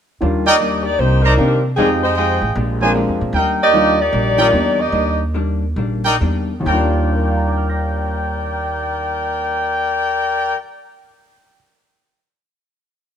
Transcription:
0.21 D#2 D#3 G3 A#3 D4 F4
0.46 A#3 D#4 G4 A#4 D5 D#5 G5
0.60 D#3 G3 A#3 D4
0.84 A#3 D#4 G4 D5
0.97 C2 C3 D#3 A#3 D4 D#4 G4 C5
1.21 G3 D4 D#4 A#4 C5 D5 A#5
1.37 C3 D#3 A#3 C4 D4 G4
1.76 F2 D#3 F3 G3 G#3 C4 D#4 F4 G4 G#4 D#5 G5
2.03 G#3 D#4 G4 C5
2.16 F3 G#3 D#4 F4 G4 G#4 D#5 G5
2.41 A1
2.55 A#1 A#2 G#3 D4 G4
2.81 F3 G#3 C4 D4 G#4 A#4 C5 G#5
2.95 A#2 G#3 D4 G4
3.08 F2
3.21 A#2
3.33 D#2 D#3 G3 A#3 D4 D#4 A#4 G5
3.62 A#3 G4 D5 D#5
3.73 D#3 G3 A#3 D4 F4
4.00 A#3 D#4 G4 D5
4.12 A#1 D#3 G3 A#3 D4
4.38 D#3 G3 A#3 D4 D#4 F4 A#4 D5 G5
4.52 E2 D#3 G3 A#3 D4
4.79 A#3 G4 D5 D#5
4.92 D#2 D#3 G3 A#3 D4
5.34 D#3 G3 A#3 D4
5.76 A#1 D#3 G3 A#3 D4
6.04 D#4 A#4 D5 G5
6.20 E2 D#3 G3 A#3 D4
6.60 D#2 D#3
6.66 D#2 G3 D4 A#4 D5 G5
6.72 A#3 F4
6.81 D4
7.13 A#4
7.20 D5
7.28 F5
7.37 A#5
7.47 D6
7.57 F6
7.70 A#6

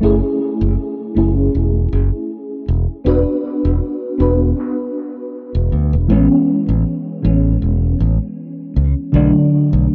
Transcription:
0.00 F#1 A3 C#4 E4 G#4
0.61 F#1
1.15 F#1 A3 C#4 E4 G#4
1.55 E1
1.92 F#1
2.68 E1
3.05 E1 B3 D4 F#4 B4
3.65 E1
4.18 E1 B3 D4 F#4 B4
5.55 E1
5.72 D2
5.93 E1
6.08 A1 E3 G#3 B3 C#4
6.69 A1
7.22 A1 E3 G#3 B3 C#4
7.62 E1
8.00 A1
8.76 C#2
9.12 B1 D3 F#3 A3 D4
9.73 B1

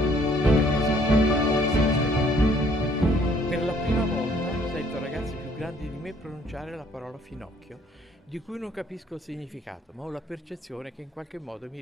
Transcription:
Already playing: A2 A3 D4 F#4 A4 C5 D5 B5
0.44 D2 D3 A3, taiko
0.66 D2 A3
0.87 D2 A3
1.08 D2 D3 A3, taiko
1.30 D2 A3 D6
1.51 D2 A3 D4
1.73 D2 D3 A3, taiko
1.95 D2 F#3 A3, taiko mid
2.16 D2 A3 D4, taiko mid
2.37 D2 D3 A3, taiko
2.58 D2 A3
2.80 D2 A3 D4, taiko mid
3.00 F1 F2 C3 F3 A3 C4 F4 A4 C5, taiko
3.23 F2 A3 C4
3.87 F1 F2 F3 A3, taiko
4.09 F2 A3 C4
4.30 F1 F2 A3 C4
4.51 F2 F3 A3, taiko
4.73 F1 F2 A3 C4
4.94 F2 A3 F4
5.15 F1 F2 F3 A3, taiko
5.37 F2 A3, taiko mid
5.59 F1 F2 A3 F4, taiko mid
5.80 F2 F3 A3, taiko
6.01 F1 F2 A3 C4
6.22 F2 A3 F4, taiko mid
6.44 G1 G2 D3 G3 B3 D4 G4 B4, taiko
6.66 G2 G3 D4
7.30 G1 G2 G3, taiko
7.52 G2 G3 D4
7.73 G1 G2 G3 D4 F6
7.95 G2 G3, taiko
8.16 G1 G2 G3 D4
8.38 G2 G3 G4
8.59 G1 G2 G3, taiko
8.80 G2 G3 B3, taiko mid
9.02 G1 G2 G3 G4, taiko mid
9.23 G2 G3, taiko
9.44 G1 G2 G3 D4
9.66 G2 G3 G4, taiko mid

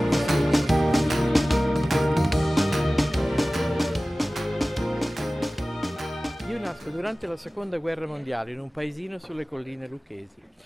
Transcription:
Already playing: A#1 A#2 D3 F3 G#3 A#3 D4 F4 A#4
0.12 snare, ride, tambourine
0.29 D2 G#3 A#3 D4 F4 G#4, clap, ride, tambourine
0.53 snare, ride, tambourine
0.68 D#2 D#3 G3 A#3 D4 D#4 G4, kick, ride, tambourine
0.74 D#4
0.94 D2, snare, ride, tambourine
1.10 C2 A#3 D#4 F4, clap, ride, tambourine
1.35 D2, kick, snare, ride, tambourine
1.50 C2 A#3 D#4 A#4, kick, snare, tambourine
1.76 high tom, tambourine
1.83 high tom
1.91 D2 A#3 D#4 G4 A#4 G5, clap, mid tom, tambourine
2.16 D#2 F5, floor tom, tambourine
2.25 floor tom
2.32 D#2 D#3 G3 A#3 D#4 G4 A#4 D#5, kick, crash, tambourine
2.57 G2, snare, ride, tambourine
2.73 D2 A#3 D#4 F4, clap, ride, tambourine
2.98 kick, snare, ride, tambourine
3.13 C2 C3 G3 A#3 C4 E4 G4 A#4 C5 D5, kick, ride, tambourine
3.38 snare, ride, tambourine
3.54 E2 A#3 C4 E4 G4 A#4, clap, ride, tambourine
3.80 snare, ride, tambourine
3.95 F1 C4 F4 G#4 C5, kick, ride, tambourine
4.20 G1, snare, ride, tambourine
4.36 G#1 C4 F4 G#4, clap, ride, tambourine
4.61 kick, snare, ride, tambourine
4.76 A#1 A#2 F3 G#3 A#3 C4 D#4 F4 G#4 A#4, kick, ride, tambourine
5.01 snare, ride, tambourine
5.17 D2 G#3 C4 D#4 F4 G#4 C5, clap, ride, tambourine
5.42 A1, snare, ride, tambourine
5.58 A#1 A#2 A#3 D#4 F4 G4 A#4 D#5, kick, ride, tambourine
5.63 G4
5.83 F2, snare, ride, tambourine
5.99 D#2 D#4 G4 A#4 D#5 G5, clap, ride, tambourine
6.24 kick, snare, ride, tambourine
6.38 A#1 A#2 F3 G#3 A#3 D4 F4 G4 G#4 A#4 D5 F5, kick, ride, tambourine
6.43 G#4
6.65 snare, ride, tambourine
6.81 C2 G#3 A#3 D4 F4 A#4 F5, clap, ride, tambourine
7.06 D2 G4 A#4 D#5, snare, ride, tambourine
7.20 D#2 D#3 A#3 D#4 G4 A#4, kick, ride, tambourine
7.47 G2, snare, ride, tambourine
7.63 F2 D#4 G4 C5, clap, ride, tambourine
7.88 kick, snare, clap, ride, tambourine
8.03 D#2 D#4 G4 C5, kick, ride, tambourine
8.28 snare, ride, tambourine
8.44 D2 D#4 G4 A#4, snare, clap, tambourine
8.69 D2, snare, tambourine
8.78 snare

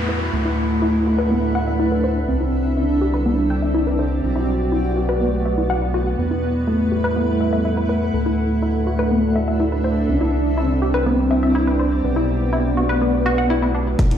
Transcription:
Already playing: E2 G3 A3 B3 E4 B4 E5 F#5, downlifter
0.09 B4
0.33 D2 A3 D4 F#4 D5 F#5
0.45 E4
0.82 E4
1.03 F#4 A4
1.19 B4 E5
1.31 B3
1.55 F#5
1.67 E5
1.79 E4
1.92 B4
2.04 C5
2.28 C2 G3 C4 E4 C5
2.41 E4
2.57 G4
2.77 D4 E4
3.01 G4
3.14 B4 D5
3.26 B3
3.50 G5
3.62 E5
3.74 E4
3.87 B4
3.99 C5
4.23 B1 A3 B3 F#4 B4
4.36 E4
4.72 E4
4.96 F#4
5.09 B4
5.21 B3
5.45 E5
5.58 E4
5.70 F#5
5.82 B4
5.94 F#4
6.18 E2 G3 B3 E4 B4 E5
6.31 E4
6.67 A3 E4
6.92 G4
7.04 B4 F#5
7.16 B3
7.41 E5
7.53 E5
7.65 E4
7.77 B4
7.89 B4
8.13 D2 A3 D4 F#4 D5 F#5
8.26 E4
8.43 E5
8.62 E4
8.80 A4
8.87 F#4
8.99 B4
9.11 B3
9.36 E5
9.48 E5
9.60 E4
9.72 B4
9.84 C5
10.09 C2 G3 C4 D4 E4 C5
10.21 E4
10.49 D5
10.54 C4 E4 G4
10.82 G4
10.94 B4
11.06 B3
11.31 E5
11.43 E5
11.55 E4
11.67 B4
11.79 C5
12.04 B1 A3 B3 F#4 B4 D5
12.16 E4
12.38 B4
12.53 E4
12.77 F#4
12.89 B4
13.01 B3
13.26 F#4
13.38 F#5
13.50 E4
13.62 E4
13.75 D4
13.99 B3 E4 G4 B4 G5, kick, closed hi-hat, riser
14.11 E2 E4, closed hi-hat

